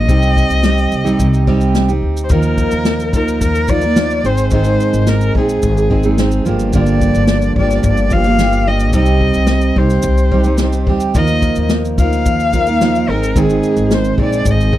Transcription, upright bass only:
0.09 C2
0.50 C2
0.92 C2
1.20 C2
2.02 D2
2.30 D#2
2.73 D#2
3.13 D2
3.41 D#2
4.24 G#1
4.93 G#1
5.35 A#1
5.63 G#1
6.46 G1
7.16 G1
7.56 G1
7.84 G1
8.94 C2
9.35 C2
9.76 C2
10.03 C2
10.87 D2
11.15 D#2
11.57 D#2
11.98 D2
12.26 D#2
13.08 G#1
13.77 G#1
14.18 A#1
14.45 G#1

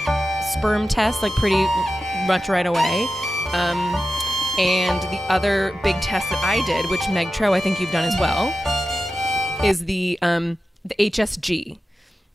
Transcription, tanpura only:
Already playing: D2 G2 D3
0.27 D2
0.79 G2
1.31 D3
1.83 D3
2.35 D2
2.87 G2
3.39 D3
3.91 D3
4.42 D2
4.93 G2
5.44 D3
5.95 D3
6.45 D2
6.96 G2
7.46 D3
7.97 D3
8.48 D2
8.97 G2
9.48 D3
9.59 G2

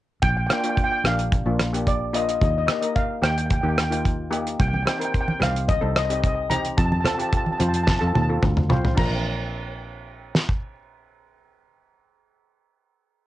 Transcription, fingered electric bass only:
0.22 A#1
1.04 A#1
1.46 A#1
2.41 D#2
3.22 D#2
3.63 D#2
4.60 C2
5.41 C2
5.82 C2
6.78 F2
7.61 F2
8.02 F2
8.16 D#2
8.43 D2
8.69 C2
8.97 A#1

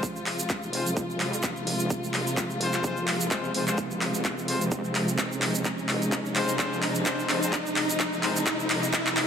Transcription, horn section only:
0.73 G#3 C4 F4 C5
2.61 G#3 C4 F4 C5
2.84 G#3 C4 F4 C5
3.31 G#3 C4 F4 C5
3.54 G#3 C4 F4 C5
3.68 G#3 C4 F4 C5
4.48 G#3 C4 F4 C5
6.36 G#3 C4 F4 C5
6.59 G#3 C4 F4 C5
7.06 G#3 C4 F4 C5
7.29 G#3 C4 F4 C5
7.43 G#3 C4 F4 C5
8.23 G#3 C4 F4 C5

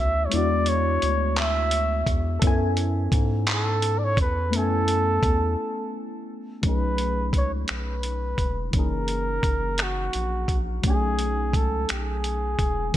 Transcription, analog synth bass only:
Already playing: D2
0.34 E2
1.03 D2
2.07 E2
2.43 F#2
3.13 G#2
4.18 E2
4.54 F#2
5.23 E2
6.64 B1
7.34 C#2
7.71 B1
8.39 E1
8.74 F#1
9.44 F#1
10.15 A#1
10.49 A#1
10.85 B1
11.54 C#2
11.91 B1
12.59 E1

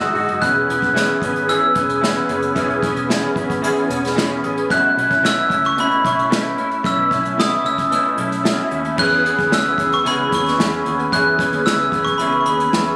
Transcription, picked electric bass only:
0.15 G#1
0.28 F#1
0.42 E1
0.69 E1
1.22 G#1
1.76 E1
2.29 F#1
2.56 E1
2.83 E1
3.36 G#1
3.90 E1
4.44 A1
4.70 B1
4.97 B1
5.50 C#2
6.05 B1
6.57 A1
6.84 B1
7.11 B1
7.64 C#2
8.18 B1
8.72 D#2
8.98 E2
9.39 D#2
9.52 C#2
9.78 E2
10.06 C#2
10.32 D#2
10.59 E2
10.86 D#2
11.12 E2
11.52 D#2
11.66 C#2
11.92 E2
12.19 C#2
12.47 D#2
12.74 E2

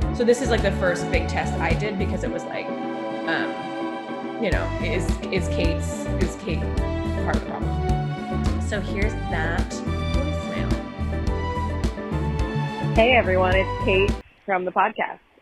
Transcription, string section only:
Already playing: A3 E4
0.01 D3 C#4 F#4
2.27 C#3 B3 G4
4.52 D3 G3 B3 F#4 G4
5.37 B3 E4 G4
6.78 D3 G3 A3
7.62 D3 C#4 F#4
9.02 G3 B3 D4 G4
9.87 E4
11.27 A3
12.12 C#4 F#4
13.52 G3 B3 G4

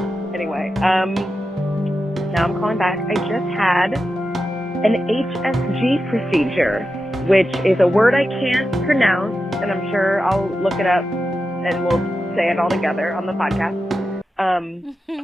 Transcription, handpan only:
Already playing: G3 A4
0.00 G4
0.38 E5
0.58 G3
0.77 G3
0.97 G4
1.17 G3 B4
1.57 D3 D5
1.77 G3
2.18 G4
2.36 F3 F4
2.97 G5
3.16 F4 F5
3.56 G5
3.76 F4
3.96 F3
4.16 F5
4.35 F3 G5
4.75 C4 G5
4.95 F4 G5
5.35 F5
5.54 C3 C4
5.75 G5
6.15 D5
6.34 C4
6.74 G5
6.94 C4
7.13 C3
7.35 C5
7.53 C3 E5
7.93 G3 G5
8.14 C4
8.54 C5
8.73 F3 F4
8.94 G5
9.34 G5
9.53 F4 F5
9.93 G5
10.13 F4
10.32 F3
10.53 F5
10.72 F3 G5
11.12 C4 G5
11.33 F4 G5
11.73 F5
11.92 G3
12.13 E5
12.52 A4
12.71 G3 G4
13.11 E5
13.31 G3
13.51 G3
13.71 G4
13.90 G3 B4

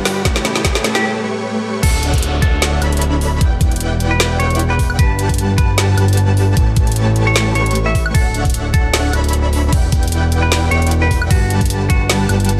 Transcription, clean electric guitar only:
0.95 G4
1.83 A4
2.42 A4
4.11 B4
4.39 C#5
4.70 B4
4.99 B4
5.58 B4
7.27 C#5
7.55 C#5
7.86 E5
8.14 A4
8.74 A4
10.42 B4
10.71 C#5
11.02 B4
11.31 F#4
11.90 F#4

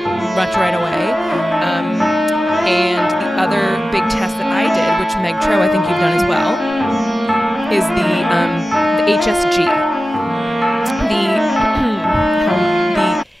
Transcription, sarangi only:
0.08 F4
0.19 E4
0.80 F4
0.93 D#4
1.04 E4
1.17 F4
1.29 C#4
1.39 E4
1.51 D#4
1.64 C#4
1.99 D#4
2.48 F4
2.97 D#4
3.20 C#4
3.44 A#3
4.42 C#4
4.65 E4
5.41 D#4
5.87 F4
6.34 D#4
6.59 C#4
6.82 A#3
7.55 C#4
7.67 D#4
7.78 E4
7.89 F4
8.02 D#4
8.14 C#4
8.26 A#3
8.39 C#4
8.75 D#4
9.20 F4
9.69 D#4
9.92 C#4
10.09 C#4
10.16 A#3
10.87 C#4
11.01 E4
11.13 F4
11.25 E4
11.36 D#4
11.50 C#4
11.59 A3
11.72 C#4
11.97 E4
12.04 D#4
12.48 F4
12.95 D#4
13.19 C#4

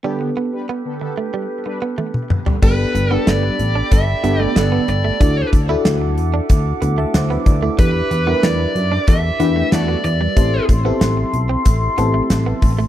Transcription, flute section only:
0.04 G4 A4 B4
2.63 A4 D5 G5 B5
5.20 E5 F#5 D6
7.79 B4
10.37 A4 C6

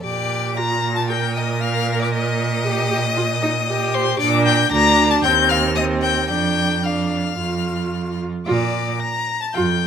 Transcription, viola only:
0.04 G4
0.57 F4
1.10 A#4
2.65 G4
2.90 G4
3.17 F4
3.42 D#4
3.68 G4
4.20 D4
4.72 D4
5.24 C4
5.76 C4
6.29 D4
6.85 D4
7.39 F4
8.46 F4
9.54 F4

